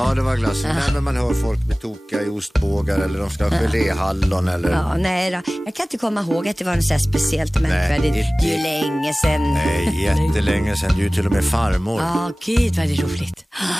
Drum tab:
HH |xxxxxxo-xxxxxxo-|xxxxxxxxxxx-----|xxxxxxxxxxxxxxox|xxx-xxxxxxxxxxox|
SD |----r-------r---|----r-----------|----r-r-----r---|----r-------r---|
BD |----o---o---o---|----o-----------|----o---o---o---|----o---o---o---|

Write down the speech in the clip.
Ja, det var glassen. Nej, men man hör folk bli tokiga i ostbågar eller de ska ha geléhallon eller... Ja, nej då. Jag kan inte komma ihåg att det var något så speciellt märkvärdigt. Det är ju länge sedan. Nej, jättelänge sedan. Du är ju till och med farmor. Ja, gud vad det är roligt.